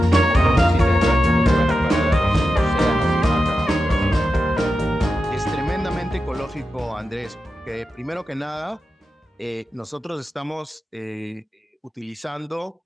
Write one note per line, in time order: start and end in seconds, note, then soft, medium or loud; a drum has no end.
0.00 0.18 F2 medium
0.00 1.42 A#4 loud
0.00 1.42 A#5 loud
0.00 snare soft
0.11 0.24 F3 medium
0.11 0.24 A#3 medium
0.11 0.22 C#4 medium
0.11 0.25 C#4 medium
0.11 0.25 F4 medium
0.11 0.22 F4 medium
0.11 0.25 A#4 medium
0.11 0.22 A#4 medium
0.11 0.33 C#5 medium
0.11 0.23 C#5 medium
0.11 0.37 C#5 loud
0.11 snare loud
0.11 closed hi-hat medium
0.34 0.43 F2 medium
0.34 0.52 C3 medium
0.34 0.47 F3 medium
0.34 0.47 A#3 medium
0.34 0.47 C#4 medium
0.34 0.47 F4 medium
0.34 0.47 A#4 medium
0.34 0.57 D#5 medium
0.34 0.57 D#5 loud
0.34 kick medium
0.34 closed hi-hat medium
0.45 0.54 A#2 loud
0.45 0.54 C#4 medium
0.45 0.54 F4 medium
0.45 0.53 A#4 medium
0.45 0.53 C#5 medium
0.56 0.74 F2 loud
0.56 0.69 F3 medium
0.56 0.69 A#3 medium
0.56 0.69 C#4 medium
0.56 0.69 F4 medium
0.56 0.69 A#4 medium
0.56 0.67 F5 medium
0.56 0.68 F5 loud
0.56 kick loud
0.56 snare loud
0.56 closed hi-hat loud
0.78 0.96 F2 loud
0.78 0.91 F3 loud
0.78 0.92 A#3 medium
0.78 0.92 C#4 medium
0.78 0.92 F4 loud
0.78 0.91 A#4 loud
0.78 1.42 C#5 medium
0.78 1.48 C#5 loud
0.78 kick loud
0.78 closed hi-hat medium
1.01 1.19 C2 loud
1.01 1.14 F3 loud
1.01 1.14 A#3 medium
1.01 1.14 C#4 medium
1.01 1.11 C#4 medium
1.01 1.14 F4 medium
1.01 1.11 F4 medium
1.01 1.14 A#4 loud
1.01 1.11 A#4 medium
1.01 1.12 C#5 loud
1.01 snare loud
1.01 closed hi-hat loud
1.24 1.40 E2 loud
1.24 1.41 A#2 medium
1.24 1.36 F3 medium
1.24 1.36 A#3 medium
1.24 1.36 C#4 medium
1.24 1.36 F4 medium
1.24 1.37 A#4 medium
1.24 closed hi-hat medium
1.46 1.71 D#2 loud
1.46 1.64 D#2 medium
1.46 1.58 G3 loud
1.46 1.58 A#3 medium
1.46 1.58 D#4 medium
1.46 1.59 G4 medium
1.46 1.58 A#4 loud
1.46 4.52 C5 loud
1.46 1.68 C5 loud
1.46 1.72 C5 loud
1.46 4.52 C6 loud
1.46 kick loud
1.46 snare loud
1.46 closed hi-hat loud
1.68 1.80 G3 medium
1.68 1.81 A#3 medium
1.68 1.81 D#4 medium
1.68 1.81 G4 medium
1.68 1.90 A#4 medium
1.68 1.81 A#4 medium
1.68 1.91 A#4 loud
1.68 closed hi-hat medium
1.80 1.88 D#2 medium
1.89 2.16 D#2 loud
1.89 2.02 G3 medium
1.89 2.02 A#3 medium
1.89 2.02 D#4 medium
1.89 2.00 D#4 medium
1.89 2.02 G4 medium
1.89 2.00 G4 loud
1.89 2.02 A#4 medium
1.89 2.00 A#4 medium
1.89 2.10 C#5 medium
1.89 2.14 C#5 loud
1.89 2.01 D#5 medium
1.89 snare loud
1.89 closed hi-hat medium
2.12 2.24 G3 medium
2.12 2.25 A#3 medium
2.12 2.25 D#4 medium
2.12 2.25 G4 medium
2.12 2.25 A#4 medium
2.12 2.59 D#5 loud
2.12 2.57 D#5 medium
2.12 kick loud
2.12 closed hi-hat medium
2.23 2.32 G2 medium
2.23 2.32 D#4 soft
2.23 2.31 G4 medium
2.23 2.31 A#4 medium
2.23 2.31 D#5 medium
2.34 2.51 D#2 loud
2.34 2.53 F2 medium
2.34 2.47 G3 medium
2.34 2.47 A#3 medium
2.34 2.47 D#4 medium
2.34 2.47 G4 medium
2.34 2.47 A#4 medium
2.34 kick loud
2.34 snare loud
2.34 closed hi-hat loud
2.55 2.74 D#2 loud
2.55 2.68 G3 loud
2.55 2.68 A#3 medium
2.55 2.68 D#4 medium
2.55 2.69 G4 medium
2.55 3.25 G4 loud
2.55 3.24 G4 medium
2.55 2.69 A#4 loud
2.55 kick loud
2.55 closed hi-hat medium
2.78 2.96 A#1 loud
2.78 2.97 D#2 medium
2.78 2.91 G3 loud
2.78 2.91 A#3 medium
2.78 2.91 D#4 medium
2.78 2.88 D#4 medium
2.78 2.91 G4 medium
2.78 2.89 G4 medium
2.78 2.91 A#4 loud
2.78 2.89 A#4 medium
2.78 2.89 D#5 loud
2.78 snare loud
2.78 closed hi-hat loud
3.00 3.18 E2 medium
3.00 3.19 F2 medium
3.00 3.13 G3 medium
3.00 3.13 A#3 medium
3.00 3.13 D#4 medium
3.00 3.13 G4 medium
3.00 3.14 A#4 medium
3.00 closed hi-hat medium
3.23 3.48 D#2 loud
3.23 3.41 D#2 medium
3.23 3.36 G3 loud
3.23 3.36 A#3 medium
3.23 3.36 D#4 medium
3.23 3.36 G4 medium
3.23 3.36 A#4 loud
3.23 3.69 D#5 loud
3.23 3.68 D#5 medium
3.23 kick loud
3.23 snare loud
3.23 closed hi-hat loud
3.45 3.58 G3 medium
3.45 3.58 A#3 medium
3.45 3.58 D#4 medium
3.45 3.58 G4 medium
3.45 3.58 A#4 medium
3.45 closed hi-hat medium
3.58 3.65 D#2 medium
3.58 snare soft
3.67 3.93 D#2 medium
3.67 3.80 G3 medium
3.67 3.80 A#3 medium
3.67 3.80 D#4 medium
3.67 3.78 D#4 medium
3.67 3.80 G4 medium
3.67 3.78 G4 medium
3.67 3.80 A#4 medium
3.67 3.78 A#4 medium
3.67 3.90 C#5 loud
3.67 3.91 C#5 medium
3.67 3.78 D#5 medium
3.67 snare loud
3.67 closed hi-hat medium
3.88 4.08 G2 medium
3.88 4.02 G3 medium
3.88 4.02 A#3 medium
3.88 4.02 D#4 medium
3.88 4.02 G4 medium
3.88 4.02 A#4 medium
3.88 4.14 C#5 loud
3.88 4.11 C#5 medium
3.88 kick medium
3.88 closed hi-hat medium
4.02 4.10 G2 medium
4.02 4.10 D#4 medium
4.02 4.09 G4 medium
4.02 4.10 A#4 medium
4.02 4.09 D#5 medium
4.11 4.29 D#2 loud
4.11 4.24 G3 medium
4.11 4.24 A#3 medium
4.11 4.24 D#4 medium
4.11 4.24 G4 medium
4.11 4.24 A#4 medium
4.11 4.59 C5 medium
4.11 4.57 C5 medium
4.11 kick loud
4.11 snare loud
4.11 closed hi-hat medium
4.33 4.51 D#2 loud
4.33 4.46 G3 loud
4.33 4.46 A#3 medium
4.33 4.46 D#4 medium
4.33 4.46 G4 loud
4.33 4.46 A#4 loud
4.33 kick loud
4.33 closed hi-hat medium
4.56 4.73 A#1 loud
4.56 4.69 G3 medium
4.56 4.69 A#3 loud
4.56 4.69 D#4 medium
4.56 4.67 D#4 medium
4.56 4.69 G4 medium
4.56 4.67 G4 medium
4.56 4.69 A#4 loud
4.56 5.00 A#4 medium
4.56 5.05 A#4 medium
4.56 4.67 A#4 medium
4.56 5.02 A#4 medium
4.56 4.67 D#5 medium
4.56 5.00 A#5 medium
4.56 snare loud
4.56 closed hi-hat medium
4.78 4.95 A1 medium
4.78 4.96 D#2 medium
4.78 4.91 G3 medium
4.78 4.91 A#3 medium
4.78 4.91 D#4 medium
4.78 4.91 G4 medium
4.78 4.91 A#4 medium
4.78 closed hi-hat medium
5.00 5.26 G#1 loud
5.00 5.18 G#2 medium
5.00 5.13 G#3 loud
5.00 5.13 C4 medium
5.00 5.13 D#4 medium
5.00 5.13 F#4 medium
5.00 6.74 G#4 loud
5.00 5.13 G#4 loud
5.00 6.57 G#4 medium
5.00 6.57 G#4 loud
5.00 6.75 G#5 loud
5.00 kick loud
5.00 snare loud
5.00 closed hi-hat loud
5.23 5.35 G#3 medium
5.23 5.35 C4 medium
5.23 5.35 D#4 medium
5.23 5.35 F#4 medium
5.23 5.36 G#4 medium
5.23 closed hi-hat medium
5.34 5.42 G#1 medium
5.34 snare soft
5.45 5.70 G#1 medium
5.45 5.58 G#3 medium
5.45 5.58 C4 medium
5.45 5.58 D#4 medium
5.45 5.55 D#4 medium
5.45 5.58 F#4 medium
5.45 5.55 F#4 medium
5.45 5.58 G#4 medium
5.45 5.56 C5 medium
5.45 5.56 D#5 medium
5.45 snare loud
5.45 closed hi-hat medium
5.67 5.79 G#3 medium
5.67 5.80 C4 medium
5.67 5.80 D#4 medium
5.67 5.80 F#4 medium
5.67 5.79 G#4 medium
5.67 kick loud
5.67 closed hi-hat medium
5.79 5.87 D#2 medium
5.79 5.87 D#4 medium
5.79 5.87 F#4 medium
5.79 5.87 C5 medium
5.79 5.86 D#5 medium
5.89 6.06 C2 loud
5.89 6.07 F#2 medium
5.89 6.02 G#3 loud
5.89 6.02 C4 medium
5.89 6.02 D#4 medium
5.89 6.02 F#4 medium
5.89 6.02 A#4 loud
5.89 kick loud
5.89 snare loud
5.89 closed hi-hat loud
6.11 6.29 C2 loud
6.11 6.24 G#3 loud
6.11 6.24 C4 loud
6.11 6.24 D#4 loud
6.11 6.24 F#4 loud
6.11 6.24 G#4 loud
6.11 kick loud
6.11 closed hi-hat medium
6.32 6.52 F2 loud
6.32 6.46 G#3 loud
6.32 6.46 C4 loud
6.32 6.46 D#4 loud
6.32 6.44 D#4 medium
6.32 6.46 F#4 loud
6.32 6.44 F#4 medium
6.32 6.46 G#4 loud
6.32 6.44 C5 medium
6.32 6.45 D#5 medium
6.32 snare loud
6.32 closed hi-hat loud
6.55 6.73 B1 loud
6.55 6.74 F#2 medium
6.55 6.68 G#3 medium
6.55 6.68 C4 medium
6.55 6.68 D#4 medium
6.55 6.68 F#4 medium
6.55 6.69 G#4 loud
6.55 closed hi-hat medium
6.78 7.03 A#1 loud
6.78 6.96 A#2 medium
6.78 6.90 G#3 loud
6.78 6.91 A#3 loud
6.78 6.91 D4 loud
6.78 6.91 F4 loud
6.78 7.66 G4 medium
6.78 6.91 G#4 loud
6.78 7.65 G5 loud
6.78 kick loud
6.78 snare loud
6.78 closed hi-hat medium
6.99 7.12 G#3 loud
6.99 7.12 A#3 medium
6.99 7.12 D4 medium
6.99 7.12 F4 medium
6.99 7.12 G#4 loud
6.99 closed hi-hat medium
7.11 7.19 A#1 medium
7.22 7.47 A#1 loud
7.22 7.35 G#3 medium
7.22 7.35 A#3 medium
7.22 7.32 A#3 medium
7.22 7.35 D4 medium
7.22 7.35 F4 medium
7.22 7.33 F4 medium
7.22 7.35 G#4 medium
7.22 7.33 G#4 medium
7.22 7.44 C5 medium
7.22 7.47 C5 loud
7.22 7.33 D5 medium
7.22 snare loud
7.22 closed hi-hat medium
7.44 7.63 G#2 medium
7.44 7.57 G#3 medium
7.44 7.57 A#3 medium
7.44 7.57 D4 medium
7.44 7.57 F4 medium
7.44 7.57 G#4 medium
7.44 7.72 D5 loud
7.44 kick loud
7.44 closed hi-hat medium
7.48 7.68 D5 medium
7.55 7.64 F2 medium
7.55 7.64 A#3 medium
7.55 7.64 F4 medium
7.55 7.64 G#4 medium
7.55 7.63 D5 medium
7.66 7.84 D2 loud
7.66 7.79 G#3 medium
7.66 7.79 A#3 medium
7.66 7.79 D4 medium
7.66 7.79 F4 medium
7.66 8.54 F4 medium
7.66 7.79 G#4 medium
7.66 8.54 F5 loud
7.66 kick loud
7.66 snare loud
7.66 closed hi-hat loud
7.70 7.93 F5 loud
7.88 8.06 D2 loud
7.88 8.01 G#3 loud
7.88 8.01 A#3 medium
7.88 8.01 D4 medium
7.88 8.01 F4 medium
7.88 8.01 G#4 loud
7.88 8.53 D5 loud
7.88 kick loud
7.88 closed hi-hat medium
7.92 8.52 D5 medium
8.11 8.34 G#1 medium
8.11 8.24 G#3 loud
8.11 8.23 A#3 medium
8.11 8.21 A#3 medium
8.11 8.23 D4 medium
8.11 8.24 F4 medium
8.11 8.21 F4 medium
8.11 8.24 G#4 loud
8.11 8.21 G#4 loud
8.11 8.22 D5 loud
8.11 snare loud
8.11 closed hi-hat loud
8.33 8.51 D2 medium
8.33 8.50 E2 medium
8.33 8.46 G#3 medium
8.33 8.46 A#3 medium
8.33 8.46 D4 medium
8.33 8.46 F4 medium
8.33 8.46 G#4 medium
8.33 closed hi-hat medium
8.51 8.67 G3 loud
8.51 8.68 A#3 medium
8.51 8.67 D#4 medium
8.51 8.68 A#4 loud
8.51 8.56 B4 medium
8.51 8.60 B4 medium
8.55 8.74 D#2 loud
8.55 8.81 D#2 loud
8.55 9.43 D#4 medium
8.55 8.68 G4 medium
8.55 8.79 C5 loud
8.55 9.43 D#5 loud
8.55 kick loud
8.55 snare loud
8.55 closed hi-hat loud
8.60 8.80 C5 medium
8.76 8.89 G3 medium
8.76 8.90 A#3 medium
8.76 8.90 D#4 medium
8.76 8.90 G4 medium
8.76 8.90 A#4 medium
8.76 closed hi-hat medium
8.81 9.00 C#5 medium
8.81 9.05 C#5 loud
8.89 8.97 D#2 medium
8.99 9.17 D#2 medium
8.99 9.12 G3 medium
8.99 9.12 A#3 medium
8.99 9.12 D#4 medium
8.99 9.10 D#4 medium
8.99 9.12 G4 medium
8.99 9.10 G4 medium
8.99 9.12 A#4 medium
8.99 9.10 A#4 loud
8.99 9.10 D#5 loud
8.99 snare loud
8.99 closed hi-hat medium
9.03 9.28 C5 loud
9.03 9.24 C5 medium
9.21 9.39 G2 loud
9.21 9.34 G3 medium
9.21 9.34 A#3 medium
9.21 9.35 D#4 medium
9.21 9.34 G4 medium
9.21 9.34 A#4 medium
9.21 kick loud
9.21 closed hi-hat medium
9.27 10.13 A#4 medium
9.33 9.42 D#4 medium
9.33 9.41 G4 medium
9.33 9.41 A#4 medium
9.33 9.41 D#5 medium
9.43 9.61 D#2 loud
9.43 9.62 F2 medium
9.43 9.56 G3 medium
9.43 9.56 A#3 medium
9.43 9.56 D#4 medium
9.43 9.56 G4 medium
9.43 10.32 G4 medium
9.43 9.56 A#4 medium
9.43 10.32 G5 loud
9.43 kick loud
9.43 snare loud
9.43 closed hi-hat loud
9.66 9.84 D#2 medium
9.66 9.79 G3 loud
9.66 9.79 A#3 medium
9.66 9.79 D#4 medium
9.66 9.79 G4 medium
9.66 9.79 A#4 loud
9.66 kick medium
9.66 closed hi-hat medium
9.89 10.06 D#2 loud
9.89 10.01 G3 loud
9.89 10.01 A#3 loud
9.89 9.98 D#4 medium
9.89 10.01 D#4 loud
9.89 9.99 G4 medium
9.89 10.01 G4 loud
9.89 9.99 A#4 medium
9.89 10.02 A#4 loud
9.89 9.99 D#5 medium
9.89 snare medium
10.10 10.27 E2 medium
10.10 10.29 F2 medium
10.10 10.23 G3 medium
10.10 10.23 A#3 medium
10.10 10.23 D#4 medium
10.10 10.23 G4 medium
10.10 10.23 A#4 medium
10.10 mid tom loud
10.22 floor tom loud